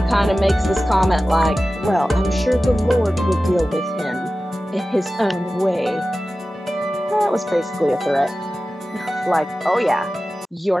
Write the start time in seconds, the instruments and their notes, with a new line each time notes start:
Already playing: analog synth bass B1, harmonium B2 A3 E4 D5, harp F#3 B3 D4 A4, mandolin A5
0.11 harp A3, closed hi-hat
0.23 harp F#3, low conga, shaker
0.38 analog synth bass D2, harp D4, closed hi-hat, shaker
0.49 harp A4, mandolin F#5, kick, closed hi-hat, shaker
0.64 harp D4, closed hi-hat, low conga, shaker
0.76 analog synth bass B1, harp B3, cross-stick, shaker
0.91 harp A3, harmonium D4, closed hi-hat, shaker
1.03 harp F#3, kick, closed hi-hat, low conga, shaker
1.18 harp D4, closed hi-hat, shaker
1.22 shaker
1.27 harp A4, mandolin D5, shaker
1.31 shaker
1.40 shaker
1.45 harp D4, closed hi-hat, low conga, shaker
1.56 harp B3, mandolin E5, kick, closed hi-hat, shaker
1.72 harp A3, shaker
1.83 harp F#3, low conga, shaker
1.99 harp D4, shaker
2.10 analog synth bass B1, harp A4, mandolin D5, kick, cross-stick, closed hi-hat, shaker
2.25 harp D4, closed hi-hat, low conga, shaker
2.37 harp B3, shaker
2.52 analog synth bass D2, harp A3, closed hi-hat, shaker
2.64 analog synth bass E2, harp F#3, kick, closed hi-hat, low conga, shaker
2.79 harp D4, closed hi-hat, shaker
2.91 harp F#3, cross-stick, shaker
3.06 harp F#3, closed hi-hat, shaker
3.17 harp A3, mandolin C5, closed hi-hat, low conga, shaker
3.32 harp D4, closed hi-hat, shaker
3.44 harp A3, low conga, shaker
3.59 analog synth bass B1, harp A4, closed hi-hat, shaker
3.71 harp F#3, mandolin D5, synth texture B5, shaker
3.86 harmonium F#3, harp B3, shaker
3.98 harp F#4, mandolin F#5, shaker
4.13 harp B3, shaker
4.23 harp A3, harmonium A4, shaker
4.40 harp G3
4.52 harp F#3, shaker
4.67 harp B3, shaker
4.78 harp F#4, mandolin G5, shaker
4.93 harp B3, shaker
4.98 shaker
5.00 shaker
5.03 harp A3, mandolin A5, shaker
5.06 shaker
5.10 shaker
5.17 harp G3, shaker
5.21 shaker
5.32 harp F#3, shaker
5.47 harp B3, shaker
5.59 harp F#4, shaker
5.74 harp B3, shaker
5.86 harp A3, mandolin F#5, shaker
6.01 harp G3, shaker
6.13 harp F#3, mandolin E5, shaker
6.28 harp B3, shaker
6.39 harp F#4, shaker
6.54 harp B3
6.66 harp A3, mandolin D5, shaker
6.81 harp G3, shaker
6.93 harp F#3, shaker
7.08 harp B3, shaker
7.19 harp F#4, shaker
7.34 harp B3, shaker
7.46 harp A3, mandolin F#5, shaker
7.61 harp G3, shaker
7.73 harp F#3, shaker
7.87 harp B3, shaker
7.92 shaker
7.94 shaker
7.98 harp F#4, shaker
8.00 mandolin G5, shaker
8.15 harp B3, shaker
8.27 harp A3, mandolin A5, shaker
8.41 harp G3, shaker
8.54 harp F#3, shaker
8.68 harp B3
8.80 harp F#4, shaker
8.95 harp B3, shaker
9.07 harp A3, mandolin F#5, shaker
9.22 harp G3, shaker
9.33 harp F#3, shaker
9.48 harp B3, shaker
9.60 harp F#4, mandolin E5, shaker
9.75 harp B3, shaker
9.87 harp A3, mandolin D5, shaker
10.02 harp G3, shaker
10.14 harp F#3, mandolin E5, shaker
10.29 harp B3, shaker
10.41 harp F#4, shaker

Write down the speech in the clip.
kind of makes this comment like, Well, I'm sure the Lord will deal with him in his own way. That was basically a threat. like, oh yeah, you're